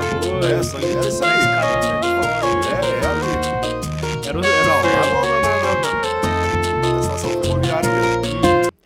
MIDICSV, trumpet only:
0, 0, Header, 1, 2, 480
1, 0, Start_track
1, 0, Key_signature, -5, "minor"
1, 0, Tempo, 400534
1, 1707, Time_signature, 4, 2, 24, 8
1, 10416, End_track
2, 0, Start_track
2, 0, Title_t, "Trumpet"
2, 0, Program_c, 0, 56
2, 0, Note_on_c, 0, 65, 84
2, 268, Note_off_c, 0, 65, 0
2, 1475, Note_on_c, 0, 77, 112
2, 1949, Note_on_c, 0, 75, 95
2, 1967, Note_off_c, 0, 77, 0
2, 2429, Note_on_c, 0, 77, 100
2, 2447, Note_off_c, 0, 75, 0
2, 2905, Note_on_c, 0, 73, 86
2, 2923, Note_off_c, 0, 77, 0
2, 3386, Note_on_c, 0, 72, 80
2, 3404, Note_off_c, 0, 73, 0
2, 3614, Note_on_c, 0, 70, 84
2, 3632, Note_off_c, 0, 72, 0
2, 3857, Note_on_c, 0, 72, 75
2, 3875, Note_off_c, 0, 70, 0
2, 4583, Note_off_c, 0, 72, 0
2, 5307, Note_on_c, 0, 73, 112
2, 5754, Note_off_c, 0, 73, 0
2, 5796, Note_on_c, 0, 72, 99
2, 6273, Note_on_c, 0, 73, 97
2, 6291, Note_off_c, 0, 72, 0
2, 6761, Note_on_c, 0, 72, 86
2, 6779, Note_off_c, 0, 73, 0
2, 6999, Note_on_c, 0, 70, 90
2, 7017, Note_off_c, 0, 72, 0
2, 7237, Note_on_c, 0, 69, 93
2, 7255, Note_off_c, 0, 70, 0
2, 8911, Note_off_c, 0, 69, 0
2, 9384, Note_on_c, 0, 70, 90
2, 9831, Note_off_c, 0, 70, 0
2, 10103, Note_on_c, 0, 72, 87
2, 10416, Note_off_c, 0, 72, 0
2, 10416, End_track
0, 0, End_of_file